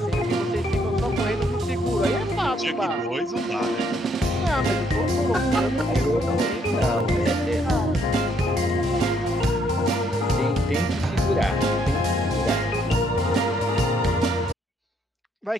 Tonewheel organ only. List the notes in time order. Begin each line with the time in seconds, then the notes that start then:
0.13 G#4
0.21 F4
0.64 G4
1.12 G4
1.19 G#4
1.62 F4
2.07 G4
2.32 F4
4.91 D#4
5.08 F4
5.34 C4
5.78 D#4
5.95 F4
6.64 G#4
6.81 A#4
7.08 F4
7.26 D4
7.70 D#4
8.39 G#4
8.57 F4
9.40 A#4
12.72 G#4
12.90 A#4
13.76 A#4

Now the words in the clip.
É, sempre e vocês ficam só correndo no seguro. Aí é fácil, Chuck Bar. 2 não dá, né, Fernando? Não, mas eu tô colocando eu- questionamento na não, é- dos é- caras. Sim, tem, tem que figurar, tem que figurar no. Vai,